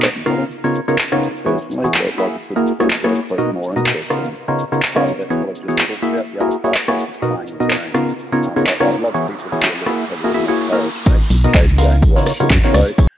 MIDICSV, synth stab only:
0, 0, Header, 1, 2, 480
1, 0, Start_track
1, 0, Tempo, 480000
1, 1463, Time_signature, 4, 2, 24, 8
1, 13075, End_track
2, 0, Start_track
2, 0, Title_t, "Synth stab"
2, 0, Program_c, 0, 62
2, 260, Note_on_c, 0, 59, 64
2, 260, Note_on_c, 0, 63, 70
2, 260, Note_on_c, 0, 65, 69
2, 260, Note_on_c, 0, 70, 71
2, 261, Note_on_c, 0, 49, 71
2, 261, Note_on_c, 0, 77, 82
2, 444, Note_off_c, 0, 63, 0
2, 444, Note_off_c, 0, 65, 0
2, 445, Note_off_c, 0, 49, 0
2, 445, Note_off_c, 0, 59, 0
2, 445, Note_off_c, 0, 70, 0
2, 445, Note_off_c, 0, 77, 0
2, 640, Note_on_c, 0, 63, 83
2, 640, Note_on_c, 0, 73, 101
2, 641, Note_on_c, 0, 49, 85
2, 641, Note_on_c, 0, 59, 86
2, 641, Note_on_c, 0, 65, 78
2, 641, Note_on_c, 0, 70, 83
2, 802, Note_off_c, 0, 49, 0
2, 802, Note_off_c, 0, 59, 0
2, 802, Note_off_c, 0, 63, 0
2, 802, Note_off_c, 0, 65, 0
2, 802, Note_off_c, 0, 70, 0
2, 802, Note_off_c, 0, 73, 0
2, 880, Note_on_c, 0, 65, 88
2, 880, Note_on_c, 0, 70, 84
2, 880, Note_on_c, 0, 73, 105
2, 881, Note_on_c, 0, 49, 94
2, 881, Note_on_c, 0, 59, 89
2, 881, Note_on_c, 0, 63, 86
2, 971, Note_off_c, 0, 73, 0
2, 972, Note_off_c, 0, 49, 0
2, 972, Note_off_c, 0, 59, 0
2, 972, Note_off_c, 0, 63, 0
2, 972, Note_off_c, 0, 65, 0
2, 972, Note_off_c, 0, 70, 0
2, 1120, Note_on_c, 0, 49, 92
2, 1120, Note_on_c, 0, 59, 83
2, 1120, Note_on_c, 0, 63, 88
2, 1120, Note_on_c, 0, 65, 82
2, 1120, Note_on_c, 0, 70, 86
2, 1120, Note_on_c, 0, 73, 104
2, 1282, Note_off_c, 0, 49, 0
2, 1282, Note_off_c, 0, 59, 0
2, 1282, Note_off_c, 0, 63, 0
2, 1282, Note_off_c, 0, 65, 0
2, 1282, Note_off_c, 0, 70, 0
2, 1282, Note_off_c, 0, 73, 0
2, 1461, Note_on_c, 0, 52, 83
2, 1461, Note_on_c, 0, 59, 74
2, 1461, Note_on_c, 0, 64, 73
2, 1461, Note_on_c, 0, 66, 79
2, 1461, Note_on_c, 0, 68, 74
2, 1462, Note_on_c, 0, 73, 89
2, 1587, Note_off_c, 0, 52, 0
2, 1587, Note_off_c, 0, 59, 0
2, 1587, Note_off_c, 0, 64, 0
2, 1587, Note_off_c, 0, 66, 0
2, 1587, Note_off_c, 0, 68, 0
2, 1587, Note_off_c, 0, 73, 0
2, 1841, Note_on_c, 0, 52, 75
2, 1841, Note_on_c, 0, 59, 69
2, 1841, Note_on_c, 0, 64, 67
2, 1841, Note_on_c, 0, 66, 67
2, 1841, Note_on_c, 0, 68, 67
2, 1841, Note_on_c, 0, 73, 79
2, 2002, Note_off_c, 0, 59, 0
2, 2002, Note_off_c, 0, 64, 0
2, 2002, Note_off_c, 0, 66, 0
2, 2002, Note_off_c, 0, 73, 0
2, 2003, Note_off_c, 0, 52, 0
2, 2003, Note_off_c, 0, 68, 0
2, 2180, Note_on_c, 0, 58, 71
2, 2180, Note_on_c, 0, 66, 70
2, 2180, Note_on_c, 0, 76, 83
2, 2181, Note_on_c, 0, 64, 69
2, 2181, Note_on_c, 0, 68, 70
2, 2364, Note_off_c, 0, 66, 0
2, 2365, Note_off_c, 0, 58, 0
2, 2365, Note_off_c, 0, 64, 0
2, 2365, Note_off_c, 0, 68, 0
2, 2365, Note_off_c, 0, 76, 0
2, 2560, Note_on_c, 0, 68, 84
2, 2561, Note_on_c, 0, 58, 86
2, 2561, Note_on_c, 0, 64, 79
2, 2561, Note_on_c, 0, 66, 82
2, 2561, Note_on_c, 0, 70, 98
2, 2722, Note_off_c, 0, 58, 0
2, 2722, Note_off_c, 0, 64, 0
2, 2722, Note_off_c, 0, 66, 0
2, 2722, Note_off_c, 0, 68, 0
2, 2722, Note_off_c, 0, 70, 0
2, 2801, Note_on_c, 0, 58, 94
2, 2801, Note_on_c, 0, 66, 85
2, 2801, Note_on_c, 0, 68, 87
2, 2801, Note_on_c, 0, 73, 104
2, 2802, Note_on_c, 0, 64, 85
2, 2892, Note_off_c, 0, 58, 0
2, 2892, Note_off_c, 0, 64, 0
2, 2892, Note_off_c, 0, 66, 0
2, 2892, Note_off_c, 0, 68, 0
2, 2892, Note_off_c, 0, 73, 0
2, 3041, Note_on_c, 0, 64, 84
2, 3041, Note_on_c, 0, 66, 82
2, 3041, Note_on_c, 0, 68, 81
2, 3041, Note_on_c, 0, 73, 103
2, 3042, Note_on_c, 0, 58, 90
2, 3202, Note_off_c, 0, 68, 0
2, 3202, Note_off_c, 0, 73, 0
2, 3203, Note_off_c, 0, 58, 0
2, 3203, Note_off_c, 0, 64, 0
2, 3203, Note_off_c, 0, 66, 0
2, 3382, Note_on_c, 0, 47, 84
2, 3382, Note_on_c, 0, 59, 78
2, 3382, Note_on_c, 0, 63, 75
2, 3382, Note_on_c, 0, 66, 77
2, 3382, Note_on_c, 0, 70, 77
2, 3382, Note_on_c, 0, 75, 94
2, 3507, Note_off_c, 0, 47, 0
2, 3507, Note_off_c, 0, 59, 0
2, 3507, Note_off_c, 0, 63, 0
2, 3507, Note_off_c, 0, 66, 0
2, 3507, Note_off_c, 0, 70, 0
2, 3507, Note_off_c, 0, 75, 0
2, 3761, Note_on_c, 0, 47, 74
2, 3761, Note_on_c, 0, 59, 68
2, 3761, Note_on_c, 0, 63, 71
2, 3761, Note_on_c, 0, 66, 69
2, 3761, Note_on_c, 0, 70, 65
2, 3761, Note_on_c, 0, 75, 79
2, 3922, Note_off_c, 0, 47, 0
2, 3922, Note_off_c, 0, 66, 0
2, 3923, Note_off_c, 0, 59, 0
2, 3923, Note_off_c, 0, 63, 0
2, 3923, Note_off_c, 0, 70, 0
2, 3923, Note_off_c, 0, 75, 0
2, 4102, Note_on_c, 0, 63, 70
2, 4102, Note_on_c, 0, 70, 69
2, 4102, Note_on_c, 0, 77, 81
2, 4103, Note_on_c, 0, 49, 73
2, 4103, Note_on_c, 0, 59, 70
2, 4103, Note_on_c, 0, 65, 69
2, 4286, Note_off_c, 0, 49, 0
2, 4286, Note_off_c, 0, 59, 0
2, 4286, Note_off_c, 0, 63, 0
2, 4286, Note_off_c, 0, 65, 0
2, 4286, Note_off_c, 0, 70, 0
2, 4286, Note_off_c, 0, 77, 0
2, 4481, Note_on_c, 0, 63, 81
2, 4482, Note_on_c, 0, 49, 92
2, 4482, Note_on_c, 0, 59, 78
2, 4482, Note_on_c, 0, 65, 83
2, 4482, Note_on_c, 0, 70, 85
2, 4482, Note_on_c, 0, 73, 100
2, 4643, Note_off_c, 0, 49, 0
2, 4643, Note_off_c, 0, 59, 0
2, 4643, Note_off_c, 0, 63, 0
2, 4643, Note_off_c, 0, 65, 0
2, 4643, Note_off_c, 0, 70, 0
2, 4643, Note_off_c, 0, 73, 0
2, 4721, Note_on_c, 0, 49, 96
2, 4721, Note_on_c, 0, 59, 89
2, 4721, Note_on_c, 0, 63, 88
2, 4721, Note_on_c, 0, 65, 85
2, 4721, Note_on_c, 0, 70, 89
2, 4722, Note_on_c, 0, 73, 100
2, 4812, Note_off_c, 0, 49, 0
2, 4812, Note_off_c, 0, 59, 0
2, 4812, Note_off_c, 0, 63, 0
2, 4812, Note_off_c, 0, 65, 0
2, 4812, Note_off_c, 0, 70, 0
2, 4812, Note_off_c, 0, 73, 0
2, 4962, Note_on_c, 0, 49, 93
2, 4963, Note_on_c, 0, 59, 85
2, 4963, Note_on_c, 0, 63, 81
2, 4963, Note_on_c, 0, 65, 88
2, 4963, Note_on_c, 0, 70, 82
2, 4963, Note_on_c, 0, 73, 101
2, 5123, Note_off_c, 0, 49, 0
2, 5123, Note_off_c, 0, 59, 0
2, 5123, Note_off_c, 0, 65, 0
2, 5123, Note_off_c, 0, 70, 0
2, 5123, Note_off_c, 0, 73, 0
2, 5124, Note_off_c, 0, 63, 0
2, 5303, Note_on_c, 0, 52, 83
2, 5304, Note_on_c, 0, 59, 81
2, 5304, Note_on_c, 0, 64, 75
2, 5304, Note_on_c, 0, 66, 78
2, 5304, Note_on_c, 0, 68, 75
2, 5304, Note_on_c, 0, 73, 95
2, 5428, Note_off_c, 0, 52, 0
2, 5428, Note_off_c, 0, 59, 0
2, 5428, Note_off_c, 0, 64, 0
2, 5428, Note_off_c, 0, 66, 0
2, 5428, Note_off_c, 0, 68, 0
2, 5428, Note_off_c, 0, 73, 0
2, 5683, Note_on_c, 0, 59, 67
2, 5683, Note_on_c, 0, 64, 65
2, 5683, Note_on_c, 0, 66, 68
2, 5683, Note_on_c, 0, 68, 69
2, 5683, Note_on_c, 0, 73, 80
2, 5684, Note_on_c, 0, 52, 75
2, 5844, Note_off_c, 0, 52, 0
2, 5844, Note_off_c, 0, 59, 0
2, 5844, Note_off_c, 0, 64, 0
2, 5844, Note_off_c, 0, 66, 0
2, 5844, Note_off_c, 0, 68, 0
2, 5844, Note_off_c, 0, 73, 0
2, 6024, Note_on_c, 0, 64, 68
2, 6025, Note_on_c, 0, 58, 76
2, 6025, Note_on_c, 0, 66, 69
2, 6025, Note_on_c, 0, 68, 68
2, 6025, Note_on_c, 0, 76, 82
2, 6207, Note_off_c, 0, 58, 0
2, 6207, Note_off_c, 0, 64, 0
2, 6207, Note_off_c, 0, 66, 0
2, 6207, Note_off_c, 0, 68, 0
2, 6207, Note_off_c, 0, 76, 0
2, 6403, Note_on_c, 0, 66, 84
2, 6404, Note_on_c, 0, 58, 89
2, 6404, Note_on_c, 0, 64, 81
2, 6404, Note_on_c, 0, 68, 84
2, 6404, Note_on_c, 0, 70, 100
2, 6564, Note_off_c, 0, 58, 0
2, 6564, Note_off_c, 0, 64, 0
2, 6564, Note_off_c, 0, 66, 0
2, 6564, Note_off_c, 0, 68, 0
2, 6564, Note_off_c, 0, 70, 0
2, 6642, Note_on_c, 0, 58, 94
2, 6642, Note_on_c, 0, 64, 85
2, 6642, Note_on_c, 0, 66, 85
2, 6642, Note_on_c, 0, 68, 87
2, 6642, Note_on_c, 0, 73, 104
2, 6732, Note_off_c, 0, 64, 0
2, 6732, Note_off_c, 0, 66, 0
2, 6732, Note_off_c, 0, 68, 0
2, 6732, Note_off_c, 0, 73, 0
2, 6733, Note_off_c, 0, 58, 0
2, 6882, Note_on_c, 0, 58, 90
2, 6882, Note_on_c, 0, 64, 85
2, 6882, Note_on_c, 0, 66, 85
2, 6882, Note_on_c, 0, 68, 83
2, 6882, Note_on_c, 0, 73, 98
2, 7043, Note_off_c, 0, 58, 0
2, 7043, Note_off_c, 0, 64, 0
2, 7043, Note_off_c, 0, 66, 0
2, 7043, Note_off_c, 0, 68, 0
2, 7043, Note_off_c, 0, 73, 0
2, 7223, Note_on_c, 0, 59, 74
2, 7223, Note_on_c, 0, 63, 76
2, 7223, Note_on_c, 0, 66, 77
2, 7223, Note_on_c, 0, 70, 77
2, 7223, Note_on_c, 0, 75, 93
2, 7224, Note_on_c, 0, 47, 84
2, 7348, Note_off_c, 0, 47, 0
2, 7348, Note_off_c, 0, 59, 0
2, 7348, Note_off_c, 0, 63, 0
2, 7348, Note_off_c, 0, 66, 0
2, 7348, Note_off_c, 0, 70, 0
2, 7348, Note_off_c, 0, 75, 0
2, 7602, Note_on_c, 0, 59, 67
2, 7602, Note_on_c, 0, 63, 67
2, 7602, Note_on_c, 0, 70, 69
2, 7602, Note_on_c, 0, 75, 84
2, 7603, Note_on_c, 0, 47, 77
2, 7603, Note_on_c, 0, 66, 66
2, 7763, Note_off_c, 0, 47, 0
2, 7763, Note_off_c, 0, 59, 0
2, 7763, Note_off_c, 0, 63, 0
2, 7763, Note_off_c, 0, 66, 0
2, 7763, Note_off_c, 0, 70, 0
2, 7763, Note_off_c, 0, 75, 0
2, 7944, Note_on_c, 0, 49, 76
2, 7944, Note_on_c, 0, 59, 68
2, 7944, Note_on_c, 0, 63, 68
2, 7944, Note_on_c, 0, 65, 69
2, 7945, Note_on_c, 0, 70, 67
2, 7945, Note_on_c, 0, 77, 82
2, 8126, Note_off_c, 0, 49, 0
2, 8127, Note_off_c, 0, 59, 0
2, 8127, Note_off_c, 0, 63, 0
2, 8127, Note_off_c, 0, 65, 0
2, 8127, Note_off_c, 0, 70, 0
2, 8127, Note_off_c, 0, 77, 0
2, 8324, Note_on_c, 0, 49, 90
2, 8324, Note_on_c, 0, 59, 81
2, 8324, Note_on_c, 0, 63, 84
2, 8324, Note_on_c, 0, 65, 82
2, 8324, Note_on_c, 0, 70, 82
2, 8324, Note_on_c, 0, 73, 99
2, 8484, Note_off_c, 0, 49, 0
2, 8484, Note_off_c, 0, 59, 0
2, 8484, Note_off_c, 0, 63, 0
2, 8484, Note_off_c, 0, 65, 0
2, 8484, Note_off_c, 0, 70, 0
2, 8484, Note_off_c, 0, 73, 0
2, 8563, Note_on_c, 0, 59, 87
2, 8563, Note_on_c, 0, 63, 91
2, 8563, Note_on_c, 0, 70, 89
2, 8564, Note_on_c, 0, 49, 95
2, 8564, Note_on_c, 0, 65, 90
2, 8564, Note_on_c, 0, 73, 102
2, 8653, Note_off_c, 0, 49, 0
2, 8653, Note_off_c, 0, 59, 0
2, 8653, Note_off_c, 0, 63, 0
2, 8653, Note_off_c, 0, 65, 0
2, 8653, Note_off_c, 0, 70, 0
2, 8653, Note_off_c, 0, 73, 0
2, 8803, Note_on_c, 0, 49, 92
2, 8803, Note_on_c, 0, 59, 87
2, 8803, Note_on_c, 0, 63, 88
2, 8803, Note_on_c, 0, 65, 85
2, 8803, Note_on_c, 0, 70, 81
2, 8803, Note_on_c, 0, 73, 105
2, 8963, Note_off_c, 0, 49, 0
2, 8963, Note_off_c, 0, 59, 0
2, 8963, Note_off_c, 0, 63, 0
2, 8963, Note_off_c, 0, 65, 0
2, 8964, Note_off_c, 0, 70, 0
2, 8964, Note_off_c, 0, 73, 0
2, 9143, Note_on_c, 0, 52, 86
2, 9143, Note_on_c, 0, 66, 80
2, 9143, Note_on_c, 0, 68, 76
2, 9144, Note_on_c, 0, 59, 76
2, 9144, Note_on_c, 0, 64, 80
2, 9144, Note_on_c, 0, 73, 95
2, 9268, Note_off_c, 0, 52, 0
2, 9268, Note_off_c, 0, 59, 0
2, 9268, Note_off_c, 0, 64, 0
2, 9268, Note_off_c, 0, 66, 0
2, 9268, Note_off_c, 0, 68, 0
2, 9268, Note_off_c, 0, 73, 0
2, 9522, Note_on_c, 0, 59, 66
2, 9522, Note_on_c, 0, 66, 69
2, 9522, Note_on_c, 0, 68, 66
2, 9523, Note_on_c, 0, 52, 77
2, 9523, Note_on_c, 0, 64, 66
2, 9523, Note_on_c, 0, 73, 79
2, 9683, Note_off_c, 0, 52, 0
2, 9683, Note_off_c, 0, 59, 0
2, 9683, Note_off_c, 0, 64, 0
2, 9683, Note_off_c, 0, 66, 0
2, 9683, Note_off_c, 0, 68, 0
2, 9683, Note_off_c, 0, 73, 0
2, 9864, Note_on_c, 0, 58, 74
2, 9864, Note_on_c, 0, 64, 70
2, 9864, Note_on_c, 0, 66, 68
2, 9864, Note_on_c, 0, 68, 72
2, 9864, Note_on_c, 0, 76, 81
2, 10046, Note_off_c, 0, 58, 0
2, 10046, Note_off_c, 0, 64, 0
2, 10046, Note_off_c, 0, 66, 0
2, 10046, Note_off_c, 0, 68, 0
2, 10046, Note_off_c, 0, 76, 0
2, 10242, Note_on_c, 0, 58, 90
2, 10242, Note_on_c, 0, 64, 81
2, 10242, Note_on_c, 0, 68, 84
2, 10242, Note_on_c, 0, 70, 100
2, 10243, Note_on_c, 0, 66, 83
2, 10323, Note_off_c, 0, 58, 0
2, 10323, Note_off_c, 0, 64, 0
2, 10323, Note_off_c, 0, 66, 0
2, 10323, Note_off_c, 0, 68, 0
2, 10323, Note_off_c, 0, 70, 0
2, 10343, Note_on_c, 0, 58, 74
2, 10343, Note_on_c, 0, 64, 73
2, 10343, Note_on_c, 0, 66, 66
2, 10343, Note_on_c, 0, 68, 71
2, 10343, Note_on_c, 0, 76, 84
2, 10449, Note_off_c, 0, 58, 0
2, 10449, Note_off_c, 0, 64, 0
2, 10449, Note_off_c, 0, 66, 0
2, 10449, Note_off_c, 0, 68, 0
2, 10449, Note_off_c, 0, 76, 0
2, 10483, Note_on_c, 0, 58, 93
2, 10483, Note_on_c, 0, 64, 83
2, 10483, Note_on_c, 0, 66, 83
2, 10483, Note_on_c, 0, 73, 99
2, 10484, Note_on_c, 0, 68, 84
2, 10689, Note_off_c, 0, 58, 0
2, 10689, Note_off_c, 0, 66, 0
2, 10689, Note_off_c, 0, 73, 0
2, 10690, Note_off_c, 0, 64, 0
2, 10690, Note_off_c, 0, 68, 0
2, 10724, Note_on_c, 0, 58, 77
2, 10724, Note_on_c, 0, 64, 70
2, 10724, Note_on_c, 0, 66, 72
2, 10724, Note_on_c, 0, 68, 71
2, 10724, Note_on_c, 0, 70, 85
2, 10884, Note_off_c, 0, 58, 0
2, 10884, Note_off_c, 0, 64, 0
2, 10884, Note_off_c, 0, 66, 0
2, 10884, Note_off_c, 0, 68, 0
2, 10884, Note_off_c, 0, 70, 0
2, 11063, Note_on_c, 0, 59, 76
2, 11063, Note_on_c, 0, 63, 78
2, 11063, Note_on_c, 0, 66, 81
2, 11063, Note_on_c, 0, 70, 80
2, 11063, Note_on_c, 0, 75, 98
2, 11064, Note_on_c, 0, 47, 88
2, 11188, Note_off_c, 0, 47, 0
2, 11188, Note_off_c, 0, 59, 0
2, 11188, Note_off_c, 0, 63, 0
2, 11188, Note_off_c, 0, 66, 0
2, 11188, Note_off_c, 0, 70, 0
2, 11188, Note_off_c, 0, 75, 0
2, 11443, Note_on_c, 0, 47, 77
2, 11443, Note_on_c, 0, 59, 70
2, 11443, Note_on_c, 0, 75, 85
2, 11444, Note_on_c, 0, 63, 70
2, 11444, Note_on_c, 0, 66, 74
2, 11444, Note_on_c, 0, 70, 73
2, 11604, Note_off_c, 0, 47, 0
2, 11604, Note_off_c, 0, 59, 0
2, 11604, Note_off_c, 0, 63, 0
2, 11604, Note_off_c, 0, 66, 0
2, 11604, Note_off_c, 0, 70, 0
2, 11604, Note_off_c, 0, 75, 0
2, 11783, Note_on_c, 0, 49, 77
2, 11783, Note_on_c, 0, 59, 71
2, 11783, Note_on_c, 0, 63, 67
2, 11783, Note_on_c, 0, 65, 73
2, 11783, Note_on_c, 0, 70, 70
2, 11783, Note_on_c, 0, 77, 87
2, 11966, Note_off_c, 0, 49, 0
2, 11966, Note_off_c, 0, 59, 0
2, 11966, Note_off_c, 0, 63, 0
2, 11966, Note_off_c, 0, 65, 0
2, 11966, Note_off_c, 0, 70, 0
2, 11966, Note_off_c, 0, 77, 0
2, 12162, Note_on_c, 0, 49, 91
2, 12162, Note_on_c, 0, 59, 83
2, 12162, Note_on_c, 0, 65, 85
2, 12162, Note_on_c, 0, 70, 86
2, 12162, Note_on_c, 0, 73, 108
2, 12163, Note_on_c, 0, 63, 90
2, 12323, Note_off_c, 0, 49, 0
2, 12323, Note_off_c, 0, 59, 0
2, 12323, Note_off_c, 0, 63, 0
2, 12323, Note_off_c, 0, 65, 0
2, 12323, Note_off_c, 0, 70, 0
2, 12323, Note_off_c, 0, 73, 0
2, 12402, Note_on_c, 0, 49, 100
2, 12402, Note_on_c, 0, 59, 88
2, 12402, Note_on_c, 0, 63, 91
2, 12402, Note_on_c, 0, 65, 90
2, 12402, Note_on_c, 0, 70, 91
2, 12402, Note_on_c, 0, 73, 108
2, 12492, Note_off_c, 0, 49, 0
2, 12492, Note_off_c, 0, 59, 0
2, 12492, Note_off_c, 0, 63, 0
2, 12492, Note_off_c, 0, 65, 0
2, 12492, Note_off_c, 0, 70, 0
2, 12492, Note_off_c, 0, 73, 0
2, 12642, Note_on_c, 0, 65, 86
2, 12642, Note_on_c, 0, 70, 88
2, 12643, Note_on_c, 0, 49, 96
2, 12643, Note_on_c, 0, 59, 86
2, 12643, Note_on_c, 0, 63, 88
2, 12643, Note_on_c, 0, 73, 106
2, 12803, Note_off_c, 0, 49, 0
2, 12803, Note_off_c, 0, 59, 0
2, 12803, Note_off_c, 0, 63, 0
2, 12803, Note_off_c, 0, 65, 0
2, 12803, Note_off_c, 0, 70, 0
2, 12803, Note_off_c, 0, 73, 0
2, 12982, Note_on_c, 0, 52, 91
2, 12982, Note_on_c, 0, 68, 80
2, 12983, Note_on_c, 0, 59, 80
2, 12983, Note_on_c, 0, 64, 78
2, 12983, Note_on_c, 0, 66, 82
2, 12983, Note_on_c, 0, 73, 100
2, 13075, Note_off_c, 0, 52, 0
2, 13075, Note_off_c, 0, 59, 0
2, 13075, Note_off_c, 0, 64, 0
2, 13075, Note_off_c, 0, 66, 0
2, 13075, Note_off_c, 0, 68, 0
2, 13075, Note_off_c, 0, 73, 0
2, 13075, End_track
0, 0, End_of_file